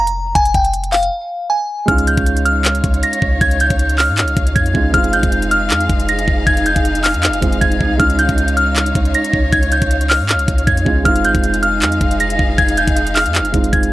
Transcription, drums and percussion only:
0.07 closed hi-hat
0.35 kick, closed hi-hat
0.45 closed hi-hat
0.54 kick, closed hi-hat
0.65 closed hi-hat
0.74 closed hi-hat
0.84 closed hi-hat
0.93 clap, closed hi-hat, open hi-hat
1.03 closed hi-hat
1.88 kick, closed hi-hat
1.98 closed hi-hat
2.07 closed hi-hat
2.17 kick, closed hi-hat
2.26 closed hi-hat
2.37 closed hi-hat
2.46 closed hi-hat
2.65 clap, closed hi-hat
2.75 closed hi-hat
2.84 kick, closed hi-hat
2.94 closed hi-hat
3.03 closed hi-hat
3.13 closed hi-hat
3.22 kick
3.41 kick, closed hi-hat
3.51 closed hi-hat
3.60 closed hi-hat
3.70 kick, closed hi-hat
3.79 closed hi-hat
3.89 closed hi-hat
3.98 clap, open hi-hat
4.18 clap, closed hi-hat
4.28 closed hi-hat
4.37 kick, closed hi-hat
4.47 closed hi-hat
4.56 kick, closed hi-hat
4.66 closed hi-hat
4.75 kick
4.94 kick, closed hi-hat
5.04 closed hi-hat
5.13 closed hi-hat
5.23 kick, closed hi-hat
5.32 closed hi-hat
5.42 closed hi-hat
5.51 closed hi-hat
5.70 clap, closed hi-hat
5.80 closed hi-hat
5.89 kick, closed hi-hat
6.00 closed hi-hat
6.09 closed hi-hat
6.19 closed hi-hat
6.28 kick
6.47 kick, closed hi-hat
6.57 closed hi-hat
6.66 closed hi-hat
6.76 kick, closed hi-hat
6.85 closed hi-hat
6.95 closed hi-hat
7.04 clap, closed hi-hat, open hi-hat
7.14 closed hi-hat
7.23 clap, closed hi-hat
7.33 closed hi-hat
7.42 kick, closed hi-hat
7.52 closed hi-hat
7.61 kick, closed hi-hat
7.72 closed hi-hat
7.81 kick
8.00 kick, closed hi-hat
8.10 closed hi-hat
8.19 closed hi-hat
8.29 kick, closed hi-hat
8.38 closed hi-hat
8.48 closed hi-hat
8.57 closed hi-hat
8.76 clap, closed hi-hat
8.86 closed hi-hat
8.95 kick, closed hi-hat
9.05 closed hi-hat
9.14 closed hi-hat
9.24 closed hi-hat
9.33 kick
9.53 kick, closed hi-hat
9.63 closed hi-hat
9.72 closed hi-hat
9.82 kick, closed hi-hat
9.91 closed hi-hat
10.01 closed hi-hat
10.10 clap, open hi-hat
10.29 clap, closed hi-hat
10.39 closed hi-hat
10.48 kick, closed hi-hat
10.58 closed hi-hat
10.67 kick, closed hi-hat
10.77 closed hi-hat
10.86 kick
11.05 kick, closed hi-hat
11.16 closed hi-hat
11.25 closed hi-hat
11.35 kick, closed hi-hat
11.44 closed hi-hat
11.54 closed hi-hat
11.63 closed hi-hat
11.82 clap, closed hi-hat
11.92 closed hi-hat
12.01 kick, closed hi-hat
12.11 closed hi-hat
12.20 closed hi-hat
12.30 closed hi-hat
12.39 kick
12.58 kick, closed hi-hat
12.68 closed hi-hat
12.77 closed hi-hat
12.88 kick, closed hi-hat
12.97 closed hi-hat
13.07 closed hi-hat
13.16 clap, closed hi-hat, open hi-hat
13.26 closed hi-hat
13.35 clap, closed hi-hat
13.45 closed hi-hat
13.54 kick, closed hi-hat
13.64 closed hi-hat
13.73 kick, closed hi-hat
13.83 closed hi-hat

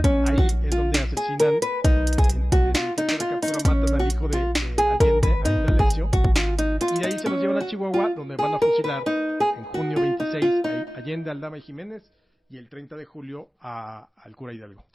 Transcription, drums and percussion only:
0.04 kick, closed hi-hat
0.26 closed hi-hat
0.38 kick
0.49 closed hi-hat
0.72 closed hi-hat
0.94 snare, closed hi-hat
1.17 closed hi-hat
1.40 closed hi-hat
1.62 closed hi-hat
1.85 kick, closed hi-hat
2.07 closed hi-hat
2.13 closed hi-hat
2.18 kick, closed hi-hat
2.24 closed hi-hat
2.29 closed hi-hat
2.52 kick, closed hi-hat
2.75 snare, closed hi-hat
2.98 closed hi-hat
3.09 snare
3.20 closed hi-hat
3.42 closed hi-hat, open hi-hat
3.48 closed hi-hat
3.54 closed hi-hat
3.59 closed hi-hat
3.65 kick, closed hi-hat
3.87 closed hi-hat
4.10 closed hi-hat
4.33 closed hi-hat
4.55 snare, closed hi-hat
4.78 closed hi-hat
5.00 kick, closed hi-hat
5.23 kick, closed hi-hat
5.46 closed hi-hat
5.68 kick
5.79 kick
5.90 closed hi-hat
6.13 kick, closed hi-hat
6.24 kick
6.36 snare, closed hi-hat
6.59 closed hi-hat
6.81 closed hi-hat
6.88 closed hi-hat
6.96 closed hi-hat
7.03 closed hi-hat
7.11 closed hi-hat
7.18 closed hi-hat

